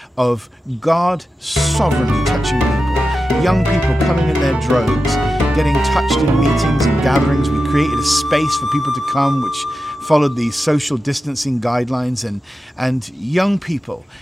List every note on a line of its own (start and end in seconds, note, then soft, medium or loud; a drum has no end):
1.56 2.05 D2 medium
1.56 1.75 E3 medium
1.56 high bongo medium
1.56 high conga soft
1.56 high timbale medium
1.56 claves medium
1.74 1.88 A3 medium
1.74 1.88 A4 medium
1.74 1.89 A5 medium
1.74 high conga soft
1.91 2.10 D3 medium
1.91 2.06 F#4 medium
1.91 2.06 F#5 medium
1.91 2.06 F#6 medium
1.91 high bongo medium
1.91 high conga medium
1.91 high timbale medium
2.08 2.57 G1 medium
2.08 2.37 D4 medium
2.08 2.37 D5 medium
2.08 2.25 C#6 medium
2.08 2.38 D6 medium
2.08 high conga medium
2.08 high timbale medium
2.25 2.44 C#3 medium
2.25 2.34 F#5 loud
2.25 high bongo medium
2.25 high conga soft
2.25 low conga medium
2.25 high timbale medium
2.25 claves medium
2.43 2.58 F#4 medium
2.43 2.58 F#5 medium
2.43 2.81 A5 medium
2.43 2.58 F#6 medium
2.43 high conga soft
2.60 3.42 C2 medium
2.60 2.79 D3 medium
2.60 2.89 D4 medium
2.60 2.90 D5 medium
2.60 2.90 D6 medium
2.60 high bongo medium
2.60 low bongo medium
2.60 high conga medium
2.60 high timbale medium
2.60 low timbale medium
2.60 claves medium
2.79 3.16 A#5 medium
2.95 3.14 C3 medium
2.95 3.24 G3 medium
2.95 3.25 G4 medium
2.95 3.25 G5 medium
2.95 high bongo medium
2.95 high conga soft
2.95 high timbale medium
3.13 3.49 F#5 medium
3.13 high bongo soft
3.13 high conga soft
3.30 3.49 C3 medium
3.30 3.59 A#3 medium
3.30 3.59 A#4 medium
3.30 3.60 A#5 medium
3.30 high bongo medium
3.30 high conga loud
3.30 high timbale medium
3.30 claves medium
3.47 3.80 A1 medium
3.47 4.14 E5 medium
3.47 high bongo soft
3.65 3.84 G3 medium
3.65 3.80 E4 medium
3.65 3.80 E5 medium
3.65 3.80 E6 medium
3.65 high bongo medium
3.65 high conga soft
3.65 high timbale medium
3.82 3.99 C#2 medium
3.82 3.97 G4 medium
3.82 3.97 G5 medium
3.82 3.98 G6 medium
3.82 high bongo soft
3.82 high conga soft
3.82 high timbale medium
3.82 claves medium
4.00 4.82 D2 medium
4.00 4.18 F#3 medium
4.00 4.15 E4 medium
4.00 4.15 E5 medium
4.00 4.15 E6 medium
4.00 high bongo medium
4.00 low bongo medium
4.00 low timbale medium
4.17 4.46 F#3 medium
4.17 4.46 F#4 medium
4.17 4.46 F#5 medium
4.17 high conga medium
4.17 high timbale medium
4.35 4.54 E3 medium
4.35 high bongo medium
4.35 high conga soft
4.35 high timbale medium
4.35 claves medium
4.52 4.67 A3 medium
4.52 4.67 A4 medium
4.52 4.67 A5 medium
4.52 high conga soft
4.70 4.89 D3 medium
4.70 4.84 F#4 medium
4.70 4.85 F#5 medium
4.70 4.85 F#6 medium
4.70 high bongo medium
4.70 high conga loud
4.70 high timbale medium
4.87 5.36 G1 medium
4.87 5.16 D4 medium
4.87 5.16 D5 medium
4.87 4.94 C#6 medium
4.87 5.17 D6 medium
4.87 high conga loud
4.87 high timbale medium
5.05 5.24 C#3 medium
5.05 5.38 F#5 loud
5.05 high bongo medium
5.05 high conga soft
5.05 low conga medium
5.05 high timbale medium
5.05 claves medium
5.22 5.37 F#4 medium
5.22 5.37 F#5 medium
5.22 5.37 F#6 medium
5.22 high conga soft
5.22 low conga medium
5.39 6.22 C2 medium
5.39 5.59 D3 medium
5.39 5.69 D4 medium
5.39 5.69 D5 medium
5.39 5.61 A5 medium
5.39 5.69 D6 medium
5.39 high bongo medium
5.39 low bongo medium
5.39 high conga medium
5.39 high timbale medium
5.39 claves medium
5.59 6.11 A#5 loud
5.74 5.93 C3 medium
5.74 6.04 G3 medium
5.74 6.04 G4 medium
5.74 6.05 G5 medium
5.74 high bongo medium
5.74 high timbale medium
5.93 high bongo soft
5.93 high conga soft
6.09 6.28 C3 medium
6.09 6.39 A#3 medium
6.09 6.39 A#4 medium
6.09 6.40 A#5 medium
6.09 6.17 C6 medium
6.09 high bongo medium
6.09 high conga medium
6.09 high timbale medium
6.09 claves medium
6.27 6.77 A1 medium
6.27 6.78 C#6 medium
6.27 high bongo soft
6.27 high timbale loud
6.45 6.64 G3 medium
6.45 6.60 E4 medium
6.45 6.60 E5 medium
6.45 6.60 E6 medium
6.45 high bongo medium
6.45 high conga soft
6.45 low timbale medium
6.62 6.78 G4 medium
6.62 6.78 G5 medium
6.62 6.78 G6 medium
6.62 high bongo soft
6.62 high conga soft
6.62 low timbale medium
6.62 claves medium
6.80 7.12 D2 medium
6.80 6.99 F#3 medium
6.80 6.95 E4 medium
6.80 6.95 E5 medium
6.80 6.96 E6 medium
6.80 high bongo medium
6.80 low bongo medium
6.80 low timbale loud
6.98 7.13 F#3 medium
6.98 7.13 F#4 medium
6.98 7.13 F#5 medium
6.98 high conga medium
6.98 low timbale medium
7.15 11.44 D2 medium
7.15 11.44 D3 medium
7.15 7.28 D3 medium
7.15 11.44 A3 medium
7.15 11.44 C#4 medium
7.15 11.44 D4 medium
7.15 11.44 F#4 medium
7.15 11.44 A4 medium
7.15 10.74 D6 loud
7.15 low bongo loud
7.15 low conga medium
7.15 low timbale medium
7.15 claves loud